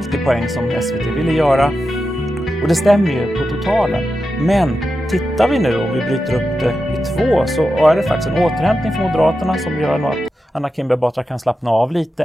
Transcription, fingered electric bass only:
0.00 0.10 D2 medium
0.12 0.96 E2 medium
1.00 1.56 B1 medium
1.59 2.15 B1 medium
2.18 2.46 D2 medium
2.47 3.31 E2 medium
3.35 3.91 B1 medium
3.94 4.50 B1 medium
4.53 4.81 C2 medium
4.82 5.71 D2 medium
5.71 6.27 A1 medium
6.30 6.86 A1 medium
6.88 7.16 C2 medium
7.17 8.02 D2 medium
8.06 8.62 A1 medium
8.65 9.24 A1 medium
9.24 9.53 D2 medium
9.53 10.28 E2 medium

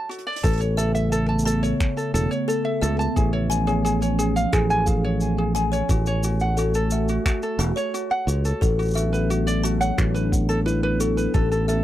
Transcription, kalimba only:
0.44 0.60 A4 medium
0.77 0.87 E5 medium
1.45 1.62 A5 loud
1.63 1.79 C#5 medium
2.48 2.64 A4 medium
2.82 2.92 E5 medium
3.50 3.66 G#5 loud
3.67 3.84 C#5 medium
4.53 4.69 G#4 medium
4.86 4.96 F5 medium
5.55 5.71 G#5 loud
5.72 5.88 C#5 medium
6.57 6.73 A4 medium
6.92 7.02 E5 medium
7.59 7.76 A5 loud
7.76 7.93 C#5 medium
8.61 8.78 A4 medium
8.95 9.05 E5 medium
9.64 9.80 A5 loud
9.81 9.97 C#5 medium
10.49 10.59 A5 medium
10.66 10.76 E4 medium
11.00 11.10 A4 medium
11.34 11.51 A4 medium
11.68 11.78 E5 medium

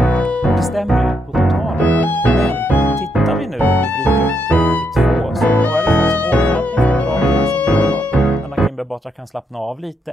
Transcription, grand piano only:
0.00 0.17 B1 medium
0.00 0.17 B2 medium
0.00 0.17 D#3 medium
0.00 0.17 F#3 medium
0.00 0.18 B3 medium
0.00 0.18 F#4 medium
0.44 0.63 F#1 medium
0.44 0.63 F#2 medium
0.44 0.63 D#3 medium
0.44 0.63 F#3 medium
0.44 0.63 B3 medium
0.44 0.63 F#4 medium
0.89 1.08 B1 medium
0.89 1.08 B2 medium
0.89 1.08 D#3 medium
0.89 1.08 F#3 medium
0.89 1.08 B3 medium
0.89 1.08 F#4 medium
1.34 1.54 F#1 medium
1.34 1.54 F#2 medium
1.34 1.54 D#3 medium
1.34 1.54 F#3 medium
1.34 1.54 B3 medium
1.34 1.54 F#4 medium
1.64 1.69 C#2 soft
1.69 1.74 D2 medium
1.74 1.80 D#2 medium
1.79 1.99 E2 medium
1.79 1.99 E3 medium
1.79 1.99 G#3 medium
1.79 1.99 B3 medium
1.79 1.99 G#4 medium
2.25 2.44 B1 medium
2.25 2.44 B2 medium
2.25 2.44 E3 medium
2.25 2.44 G#3 medium
2.25 2.44 B3 medium
2.25 2.44 G#4 medium
2.70 2.89 C#2 medium
2.70 2.89 C#3 medium
2.70 2.89 D#3 medium
2.70 2.89 G#3 medium
2.70 2.89 C#4 medium
2.70 2.89 G#4 medium
3.15 3.34 G#1 medium
3.15 3.35 G#2 medium
3.15 3.34 D#3 medium
3.15 3.34 G#3 medium
3.15 3.34 C#4 medium
3.15 3.35 G#4 medium
3.60 3.80 F#2 medium
3.60 3.80 F#3 medium
3.60 3.80 A3 medium
3.60 3.80 C#4 medium
3.60 3.80 A4 medium
4.06 4.25 C#2 medium
4.06 4.25 C#3 medium
4.06 4.25 F#3 medium
4.06 4.25 A3 medium
4.06 4.25 C#4 medium
4.06 4.25 A4 medium
4.50 4.70 E2 medium
4.50 4.70 E3 medium
4.50 4.70 B3 medium
4.50 4.70 D#4 medium
4.50 4.70 G#4 medium
4.96 5.15 B1 medium
4.96 5.15 B2 medium
4.96 5.15 E3 medium
4.96 5.15 B3 medium
4.96 5.15 D#4 medium
4.96 5.15 G#4 medium
5.25 5.30 F#1 soft
5.30 5.36 G1 medium
5.36 5.42 G#1 medium
5.41 5.60 A1 medium
5.41 5.60 A2 medium
5.41 5.60 E3 medium
5.41 5.60 B3 medium
5.41 5.60 C#4 medium
5.41 5.61 A4 medium
5.86 6.06 E1 medium
5.86 6.06 E2 medium
5.86 6.06 E3 medium
5.86 6.06 B3 medium
5.86 6.06 C#4 medium
5.86 6.06 A4 medium
6.32 6.51 B1 medium
6.32 6.51 B2 medium
6.32 6.51 E3 medium
6.32 6.51 G#3 medium
6.32 6.51 B3 medium
6.32 6.51 G#4 medium
6.77 6.96 B1 medium
6.77 6.96 B2 medium
6.77 6.96 D#3 medium
6.77 6.96 B3 medium
6.77 6.96 C#4 medium
6.77 6.96 F#4 medium
7.05 7.11 A#1 soft
7.11 7.16 B1 medium
7.16 7.22 C2 medium
7.21 7.41 C#2 medium
7.21 7.41 C#3 medium
7.21 7.41 E3 medium
7.21 7.41 B3 medium
7.21 7.41 C#4 medium
7.21 7.41 G#4 medium
7.67 7.86 G#1 medium
7.67 7.86 G#2 medium
7.67 7.86 E3 medium
7.67 7.86 B3 medium
7.67 7.87 C#4 medium
7.67 7.87 G#4 medium
8.13 8.32 C#2 medium
8.13 8.32 C#3 medium
8.13 8.32 E3 medium
8.13 8.32 B3 medium
8.13 8.32 C#4 medium
8.13 8.32 G#4 medium
8.57 8.68 G#1 medium
8.57 8.68 G#2 medium
8.57 8.68 E3 medium
8.57 8.68 B3 medium
8.57 8.68 C#4 medium
8.57 8.68 G#4 medium

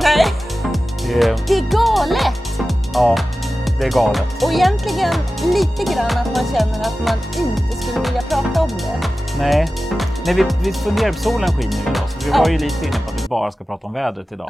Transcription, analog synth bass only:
0.15 0.23 G#1 medium
0.50 0.69 G#1 medium
0.74 1.07 G#1 medium
1.13 1.20 D#2 loud
1.23 1.80 G#1 loud
1.86 2.03 F1 medium
2.11 2.18 G#1 medium
2.45 2.64 G#1 medium
2.69 3.02 A#1 medium
3.08 3.16 F2 loud
3.18 3.75 A#1 medium
3.81 3.98 G#1 medium
4.06 4.13 A#1 medium
4.40 4.59 A#1 medium
4.65 4.97 A#1 medium
5.03 5.11 F2 medium
5.13 5.71 A#1 loud
5.76 5.93 G#1 medium
6.01 6.08 A#1 medium
6.35 6.54 A#1 medium
6.60 6.92 G#1 medium
6.98 7.06 D#2 loud
7.08 7.66 G#1 medium
7.72 7.89 F1 medium
7.96 8.03 G#1 medium
8.30 8.50 G#1 medium
8.55 8.88 G#1 medium
8.94 9.01 D#2 loud
9.03 9.61 G#1 medium
9.67 9.84 F1 medium
9.91 9.98 G#1 medium
10.25 10.45 G#1 medium
10.50 10.83 A#1 medium
10.89 10.96 F2 loud
10.99 11.56 A#1 medium
11.62 11.79 G#1 medium
11.86 11.94 A#1 medium
12.21 12.40 A#1 medium
12.45 12.78 A#1 medium
12.84 12.91 F2 loud
12.94 13.27 A#1 loud

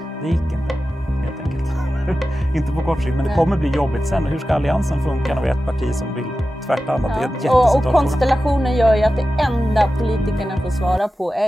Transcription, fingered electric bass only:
0.32 0.52 D#2 medium
0.52 1.04 C2 medium
1.08 1.25 C2 medium
1.45 2.94 C2 medium
2.97 3.31 C2 medium
3.35 4.08 C2 medium
4.11 4.29 G1 medium
4.49 5.98 C2 medium
6.97 7.13 G1 medium
7.53 9.02 C2 medium
9.05 9.39 C2 medium
9.43 10.15 C2 medium
10.19 10.37 G1 loud
10.57 10.98 C2 loud

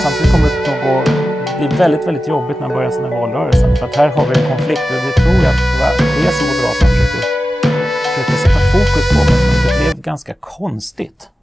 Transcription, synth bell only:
0.00 0.24 A4 loud
0.00 0.22 D5 medium
0.00 1.46 G5 medium
0.00 2.30 A5 medium
0.24 0.46 A4 medium
0.65 1.04 D5 medium
1.05 1.45 A4 medium
1.46 1.69 G5 medium
1.88 2.10 A4 medium
2.30 2.69 A5 medium
2.70 3.09 A4 medium
3.11 3.51 D5 medium
3.52 3.74 B4 loud
3.93 4.33 D5 medium
4.35 4.74 B4 loud
4.76 4.98 F#5 medium
5.16 5.39 B4 loud
5.58 5.97 B5 medium
5.99 6.38 B4 medium
6.40 6.80 D4 medium
6.81 7.03 B4 loud
7.23 7.62 D5 medium
7.64 8.03 B4 medium
8.05 8.27 F#5 medium
8.45 8.67 B4 medium
8.86 9.26 B5 medium
9.27 9.67 B4 loud
9.68 9.92 D5 medium

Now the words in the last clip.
Samtidigt kommer det nog gå bli väldigt, väldigt jobbigt när man börjar den här valrörelsen. För att här har vi en konflikt och det tror jag att det var det som Moderaterna försökte, försökte sätta fokus på men det blev ganska konstigt.